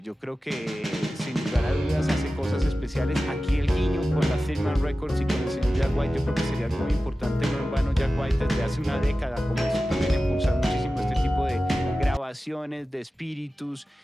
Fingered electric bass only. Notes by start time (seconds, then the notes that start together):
1.56 F#1
1.88 D#2
2.08 C#2
2.42 F#2
2.79 muted fingered electric bass stroke
2.95 C#2
3.48 F#1
3.58 F1
3.68 F#1
4.03 D#2
4.22 C#2
4.57 F#2
4.93 muted fingered electric bass stroke
5.10 C#2
5.63 F#1
5.73 D#1
5.83 E1
6.17 C#2
6.36 B1
6.70 E2
7.07 muted fingered electric bass stroke
7.24 B1
7.77 E1
7.87 D#1
7.97 E1
8.31 C#2
8.49 B1
8.84 E2
9.21 muted fingered electric bass stroke
9.37 B1
9.90 E1
10.00 F1
10.10 F#1
10.44 C#2
10.62 A#1
10.95 B1
11.16 C#2
11.49 F#2
11.69 E1
12.03 F1